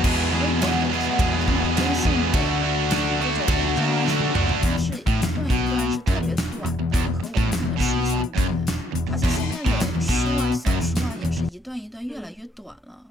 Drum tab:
CC |x---------------|----------------|----------------|----------------|
RD |----b---b---b---|b---b---b-------|----------------|----------------|
HH |----------------|----------------|xxxxx-x-xxxxxxx-|x-xxx-x-xxx-x-x-|
SD |----o-o-----o---|----o-------o---|--o-o--o----o---|--o-o-------o---|
T1 |----------------|-------------o--|----------------|----------------|
T2 |----------------|--------------o-|----------------|----------------|
FT |----------------|---------------o|----------------|----------------|
BD |o-------o-o---o-|o-------o-------|o--o--o---o-----|o--o--o---o-----|

CC |x---------------|
RD |----------------|
HH |-xxxx-x-xxxxxxx-|
SD |--o-o--o----o---|
T1 |----------------|
T2 |----------------|
FT |----------------|
BD |o--o--o---o-----|